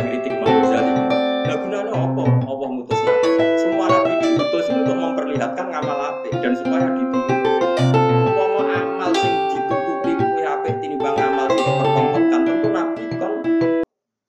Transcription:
steel-string acoustic guitar
Already playing: G4 C#5
0.00 A2 E5
0.30 G4
0.46 D3 A3 C4 F#4 A4
0.63 C5
0.77 C4 D5
0.96 D3
1.10 D5
1.45 D3
1.94 C3
2.25 B2
2.41 A2
2.91 A2 A4
3.07 B4
3.23 E4 C#5
3.38 A2 E5
3.72 G4
3.89 A2 C#5
4.05 E5
4.20 E4 D5
4.36 D3 D5
4.70 C4
4.86 D3
5.35 D3
5.82 D3 C5
6.32 D3 F4
6.65 C4
6.80 D3
7.13 C5
7.28 D3 G4
7.45 A4
7.61 F4 C5
7.77 C3 D5
7.94 A4
8.09 B2
8.26 A2 G4
8.59 C#4
8.75 A2
9.06 E4
9.14 G4
9.23 A2
9.55 G4
9.70 A2 C#5
10.04 C#4
10.19 A2 G4
10.68 A2
11.00 A4
11.16 A2 G4
11.33 A4
11.49 E4 C5
11.58 G4
11.66 C#3 C5
11.84 A4
11.97 D3
12.14 E3 E4
12.46 D4
12.64 E3
12.96 E4
13.11 E3
13.44 E4
13.61 E3 B4

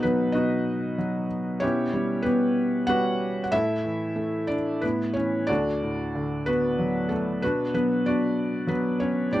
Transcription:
felt piano
Already playing: B2 B3 D#4 F#4 B4
0.03 F#3 B3 B4
0.32 B2 D#4 F#4 D#5
0.98 F#3
1.60 B2 C#4 E4 G4 C#5
1.94 G3
2.22 B2 B3 G4 B4
2.87 G3 F#4 B4 F#5
3.44 F#5
3.51 A2 E4 A4 E5
3.84 E3
4.16 A3
4.47 D4 D5
4.81 A2 B3 E4 B4
5.14 E3 C#4 C#5
5.47 D2 D4 F#4 A4 D5
5.83 A2
6.15 D3
6.46 B3 F#4 B4
6.79 F#3
7.09 A3 A4
7.42 B2 B3 D4 F#4 B4
7.74 F#3 B3 B4
8.05 B2 D4 F#4 D5
8.67 F#3 B3 B4
9.00 C#4 C#5
9.32 A2 D4 G4 D5

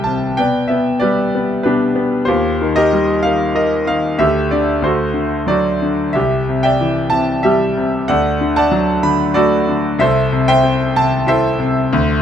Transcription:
grand piano
Already playing: C2 C3 E3 G3 G4 E5 G5 A5
0.04 C3 A5
0.37 B2 B4 D5 G5
0.68 B3 E5
1.00 G3 G4 B4 D5
1.35 B3
1.63 B2 D4 G4 B4
1.96 B3
2.25 D#2 F4 G4 C5
2.62 D#3
2.76 G4 A#4 D#5
2.93 G3
3.23 D#3 F5
3.55 A#3 D#5
3.87 D#3 F5
4.18 D2 G4 A4 E5
4.51 D3 D5
4.82 D2 F#4 A4 C5
5.14 D3
5.47 F#3 F#4 A4 D5
5.82 D3
6.13 C2 G4 E5
6.49 C3
6.63 D5 E5 G5
6.81 E3
7.10 C3 A5
7.43 G3 G4 E5
7.77 C3
8.08 D2 A4 D5 F#5
8.41 D3
8.56 D5 F#5 A5
8.71 F#3
9.03 D3 B5
9.34 A3 F#4 A4 D5
9.68 D3
9.99 C2 A4 C5 E5
10.32 C3
10.48 C5 E5 G5
10.63 C4
10.96 C3 A5
11.27 E4 A4 C5 E5
11.59 C3
11.93 D2

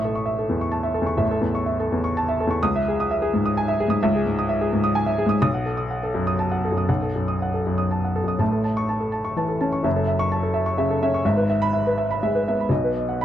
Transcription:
grand piano
Already playing: A1 E5 C#6
0.05 A4
0.15 C#6
0.26 E5
0.39 A4
0.49 E2
0.61 C#6
0.72 A5
0.83 E5
0.94 A4
1.02 E2
1.06 C#6
1.18 A1 E5
1.31 A4
1.41 E2
1.55 C#6
1.66 E5
1.80 A4
1.92 E2
2.04 C#6
2.17 A5
2.29 E5
2.40 A4
2.47 E2 C#6
2.63 C#2 D#6
2.76 E5
2.88 G#4
3.00 D#6
3.11 E5
3.22 G#4
3.33 G#2
3.46 D#6
3.57 G#5
3.68 E5
3.80 G#4
3.88 G#2 D#6
4.03 C#2 E5
4.16 G#4
4.26 G#2
4.39 D#6
4.49 E5
4.61 G#4
4.73 G#2
4.84 D#6
4.95 G#5
5.06 E5
5.18 G#4
5.26 G#2 D#6
5.42 B1 D#6
5.54 F#5
5.66 A4
5.77 D#6
5.91 F#5
6.03 A4
6.15 F#2
6.27 D#6
6.39 A5
6.52 F#5
6.65 A4
6.72 F#2
6.78 D#6
6.89 B1 F#5
7.02 A4
7.15 F#2
7.28 D#6
7.42 F#5
7.54 A4
7.67 F#2
7.78 D#6
7.91 A5
8.04 F#5
8.16 A4
8.24 F#2
8.28 D#6
8.39 A1 A2 A5
8.52 A4
8.64 A5
8.77 C#6
8.89 A5
9.01 A4
9.12 A5
9.25 C#6
9.36 E3 A5
9.49 A4
9.61 C#4 A5
9.73 C#6
9.83 F#1 F#2 E5
9.96 A4
10.07 E5
10.19 C#6
10.32 A5
10.43 A4
10.54 E5
10.66 C#6
10.78 C#3 E5
10.91 A4
11.03 C#4 E5
11.14 C#6
11.25 G#1 G#2 E5
11.37 B4
11.49 E5
11.62 B5
11.73 E5
11.87 B4
11.98 E5
12.11 B5
12.23 G#3 E5
12.35 B4
12.48 B3 E5
12.60 B5
12.69 B1 B2 D#5
12.84 B4
12.97 D#5
13.09 F#5

